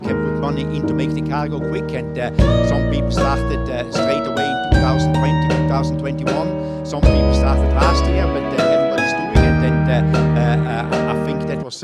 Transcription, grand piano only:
<<
  \new Staff \with { instrumentName = "Grand piano" } { \time 3/4 \key dis \phrygian \tempo 4 = 77 <gis dis' ais'>4 <g dis' ais'>4 <g dis' ais'>4 | <ais e' cis''>4 <ais e' cis''>4 <ais e' cis''>4 | <g dis' cis''>4 <g dis' cis''>4 <g dis' cis''>4 | <b e' cis''>4 <b e' cis''>4 <b e' b'>4 |
<ais g' dis''>4 <ais g' dis''>4 <ais g' dis''>4 | }
  \new Staff \with { instrumentName = "Grand piano" } { \clef bass \time 3/4 \key dis \phrygian <dis, dis>4 <dis, dis>2 | <ais,, ais,>2. | <dis, dis>2. | <cis, cis>2. |
<dis, dis>2. | }
>>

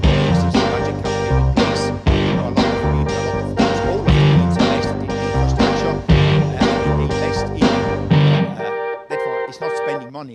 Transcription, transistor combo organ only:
\new Staff \with { instrumentName = "Transistor combo organ" } { \time 4/4 \key g \minor \tempo 4 = 119 <g' bes' d''>8 r8 <g' bes' d''>8 r8 <g' bes' d''>8 r8 <g' bes' d''>8 r8 | <g' bes' d''>8 r8 <g' bes' d''>8 r8 <g' bes' d''>8 r8 <g' bes' f''>8 r8 | <g' bes' d''>8 r8 <g' bes' d''>8 r8 <g' bes' d''>8 r8 <g' bes' d''>8 r8 | <g' bes' d''>8 r8 <g' bes' d''>8 r8 <g' bes' d''>8 r8 <g' bes' d''>8 r8 |
<g' bes' d''>8 r8 <g' bes' d''>8 r8 <g' bes' c''>8 r8 <g' bes' d''>8 r8 | }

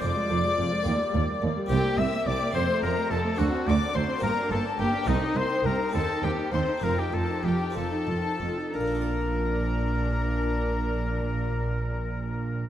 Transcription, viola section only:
\new Staff \with { instrumentName = "Viola section" } { \time 6/8 \key bes \major \tempo 4. = 69 f16 aes16 f16 aes16 f16 aes16 bes16 g16 bes16 g16 bes16 g16 | c'16 bes16 c'16 bes16 c'16 bes16 c'16 a16 c'16 a16 c'16 a16 | d'16 c'16 d'16 c'16 d'16 c'16 bes16 d'16 bes16 d'16 bes16 d'16 | c'16 ees'16 c'16 ees'16 c'16 ees'16 c'16 ees'16 c'16 ees'16 c'16 ees'16 |
f'16 ees'16 f'16 ees'16 f'16 ees'16 f'16 ees'16 f'16 ees'16 f'16 ees'16 | d'2.~ | d'2. | }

